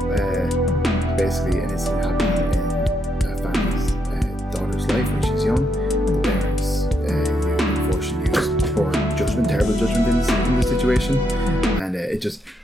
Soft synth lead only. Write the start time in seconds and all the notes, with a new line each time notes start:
Already playing: B4
0.85 E5
1.52 D5
1.86 D5
5.23 A4
6.24 B4
6.92 A4
7.59 F#4
8.26 F#4
8.94 E5
9.61 E5
10.62 B4
11.63 A4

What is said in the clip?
Uh, basically, an incident happened in a family's uh, daughter's life when she's young. The parents, uh, you unfortunately use poor judgment, terrible judgment in this in this situation, and uh, it just